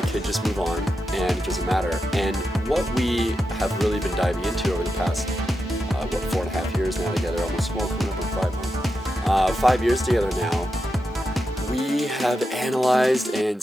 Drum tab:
CC |x---------------|----------------|----------------|----------------|
RD |--x---x---x---x-|--x---x---x---x-|--x---x---x---x-|--x---x---x---x-|
HH |xxoxxxoxxxoxxxox|xxoxxxoxxxoxxxox|xxoxxxoxxxoxxxox|xxoxxxoxxxoxxxox|
SD |----o-------o---|----o-------o---|----o-------o---|-o--o-------o---|
BD |o---o---o---o---|o---o---o---o---|o---o---o---o---|o---o---o---o---|

CC |----------------|----------------|----------------|----------------|
RD |--x---x---x---x-|--x---x---x---x-|--x---x---x---x-|--x---x---x---x-|
HH |xxoxxxoxxxoxxxox|xxoxxxoxxxoxxxox|xxoxxxoxxxoxxxox|xxoxxxoxxxoxxxox|
SD |----o-------o---|----o-------o---|----o-------o---|-o--o-------oo-o|
BD |o---o---o---o---|o---o---o---o---|o---o---o---o---|----------------|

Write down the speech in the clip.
could just move on and it doesn't matter. And what we have really been diving into over the past, uh, what, four and a half years now together, almost, well, coming up on five, huh? Uh, five years together now, we have analyzed and